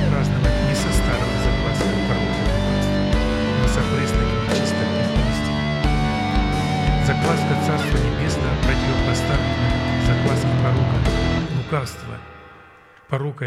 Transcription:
Already playing: picked electric bass G1, distorted electric guitar G2 D3 G3
0.44 picked electric bass G1, distorted electric guitar G2 D3 G3, lead electric guitar D5, kick, open hi-hat
0.78 picked electric bass B1, lead electric guitar E5
0.95 kick
1.12 picked electric bass B1, lead electric guitar E5, open hi-hat
1.45 kick
1.78 picked electric bass B1, distorted electric guitar G2 D3 G3, snare, open hi-hat
2.32 snare
2.45 picked electric bass G1, lead electric guitar D5, kick, open hi-hat
3.12 picked electric bass D2, distorted electric guitar D3 A3 D4, lead electric guitar B4, kick, open hi-hat
3.47 picked electric bass G2
3.64 kick
3.81 picked electric bass F#2, lead electric guitar A4, open hi-hat
4.14 kick
4.47 picked electric bass F#2, distorted electric guitar D3 A3 D4, lead electric guitar D5, open hi-hat
4.51 snare
5.03 snare
5.16 picked electric bass D2, lead electric guitar E5, kick, open hi-hat
5.83 picked electric bass D2, distorted electric guitar D3 A3 D4, lead electric guitar F#5, kick, open hi-hat
6.18 picked electric bass G2
6.35 kick
6.52 picked electric bass F#2, open hi-hat
6.87 kick
7.21 picked electric bass F#2, distorted electric guitar D3 A3 D4, snare, open hi-hat
7.77 snare
7.92 picked electric bass D2, kick, snare
8.27 mid tom
8.45 floor tom
8.62 picked electric bass E1, distorted electric guitar E2 B2 E3, lead electric guitar E5, kick, crash
8.99 kick, crash
9.17 crash
9.34 kick, crash
9.53 crash
9.70 kick, crash
9.88 crash
10.06 kick, crash
10.26 snare
10.41 high tom
10.59 mid tom
10.77 mid tom
10.95 floor tom
11.05 picked electric bass E1, distorted electric guitar E2 B2 E3, lead electric guitar E5, kick, snare, crash

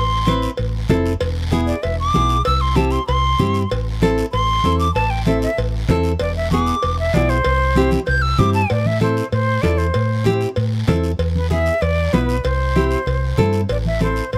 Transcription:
Already playing: fingered electric bass A1, flute C6
0.26 nylon-string guitar C4 E4 B4, high conga, short guiro
0.42 short guiro
0.57 fingered electric bass A1, cowbell, long guiro
0.89 fingered electric bass F1, nylon-string guitar C4 E4 A4, high conga, low conga, low timbale, short guiro
1.06 short guiro
1.20 fingered electric bass E1, cowbell, long guiro
1.51 nylon-string guitar B3 E4 G#4, high conga, short guiro
1.67 flute D5, short guiro
1.83 fingered electric bass E1, flute E5, cowbell, long guiro
2.00 flute D6
2.13 fingered electric bass B1, nylon-string guitar B3 E4 G#4, high conga, short guiro
2.29 short guiro
2.45 fingered electric bass C2, flute E6, cowbell, long guiro
2.61 flute C6
2.75 nylon-string guitar C4 E4 G4, flute A5, high conga, short guiro
2.90 flute C6, short guiro
3.07 fingered electric bass C2, flute C6, cowbell, long guiro
3.39 fingered electric bass G2, nylon-string guitar C4 E4 G4, high conga, low conga, short guiro
3.54 short guiro
3.70 fingered electric bass A1, cowbell, long guiro
4.02 nylon-string guitar C4 E4 A4, high conga, short guiro
4.18 short guiro
4.32 fingered electric bass A1, flute C6, cowbell, long guiro
4.64 fingered electric bass E2, nylon-string guitar C4 E4 A4, high conga, short guiro
4.79 flute D6, short guiro
4.94 fingered electric bass A1, flute A5, cowbell, long guiro
5.10 flute G5
5.25 nylon-string guitar C4 E4 A4, flute E5, high conga, short guiro
5.42 flute E5, short guiro
5.57 fingered electric bass A1, cowbell, long guiro
5.89 fingered electric bass E2, nylon-string guitar C4 E4 A4, high conga, low conga, low timbale, short guiro
6.03 short guiro
6.19 fingered electric bass E1, flute D5, cowbell, long guiro
6.36 flute E5
6.51 nylon-string guitar B3 E4 G#4, flute D6, high conga, short guiro
6.67 short guiro
6.83 fingered electric bass E1, cowbell, long guiro
6.99 flute E5
7.14 fingered electric bass B1, nylon-string guitar B3 E4 G#4, flute D5, high conga, low timbale, short guiro
7.29 flute C5, short guiro
7.45 fingered electric bass C2, cowbell, long guiro
7.76 nylon-string guitar C4 E4 G4, high conga, short guiro
7.91 high conga, short guiro
8.06 fingered electric bass C2, flute G6, cowbell, long guiro
8.22 flute E6
8.38 fingered electric bass G2, nylon-string guitar C4 E4 G4, flute D6, high conga, low conga, short guiro
8.53 flute A5, short guiro
8.70 fingered electric bass A2, flute D5, cowbell, long guiro
8.86 flute E5, high conga
9.01 nylon-string guitar C4 E4 A4, flute C5, high conga, short guiro
9.17 short guiro
9.32 fingered electric bass A2, flute C5, cowbell, long guiro
9.62 fingered electric bass E2, nylon-string guitar C4 E4 A4, flute D5, high conga, low timbale, short guiro
9.78 flute C5, short guiro
9.94 fingered electric bass A2, cowbell, long guiro
10.24 nylon-string guitar C4 E4 G4, high conga, short guiro
10.41 short guiro
10.56 fingered electric bass A2, cowbell, long guiro
10.87 fingered electric bass E2, nylon-string guitar C4 E4 A4, high conga, low conga, low timbale, short guiro
11.04 short guiro
11.19 fingered electric bass E2, cowbell, long guiro
11.36 flute B4, high conga
11.50 nylon-string guitar B3 E4 G#4, flute E5, high conga, short guiro
11.66 short guiro
11.81 fingered electric bass E2, flute D5, cowbell, long guiro
12.13 fingered electric bass B1, nylon-string guitar B3 E4 B4, flute B4, high conga, low timbale, short guiro
12.29 short guiro
12.44 fingered electric bass C2, flute C5, cowbell, long guiro
12.76 nylon-string guitar C4 E4 G4, high conga, short guiro
12.91 short guiro
13.06 fingered electric bass C2, cowbell, long guiro
13.37 fingered electric bass G2, nylon-string guitar C4 E4 A4, high conga, low conga, short guiro
13.53 short guiro
13.69 fingered electric bass A1, flute D5, cowbell, long guiro
13.86 flute E5, high conga
14.00 nylon-string guitar C4 E4 A4, flute C5, high conga, short guiro
14.16 short guiro
14.32 fingered electric bass A1, flute C5, cowbell, long guiro

